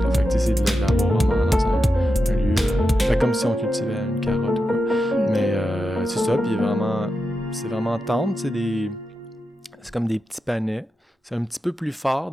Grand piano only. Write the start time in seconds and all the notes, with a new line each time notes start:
0.04 C#4 C#5
0.25 C4 C5
0.89 A#3 A#4
1.10 A3 A4
1.31 A#3 A#4
1.52 A3 A4
1.73 C#4 C#5
1.94 C4 C5
2.57 A#3 A#4
2.78 A3 A4
3.00 C4 C5
3.21 A#3 A#4
3.42 C#4 C#5
3.63 C4 C5
4.26 A#3 A#4
4.48 A3 A4
4.69 A#3 A#4
4.90 A#3 A#4
5.11 C#4 C#5
5.32 C4 C5
5.96 A#3 A#4
6.16 A3 A4
6.37 A#3 A#4
6.59 A#3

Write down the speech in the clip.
Là. Fait que tu sais, c'est de l'avoir vraiment dans un, un lieu, euh, ben, comme si on cultivait une carotte ou quoi. Mais euh, c'est ça, puis vraiment, c'est vraiment tendre, c'est des, c'est comme des petits panais. C'est un petit peu plus fort.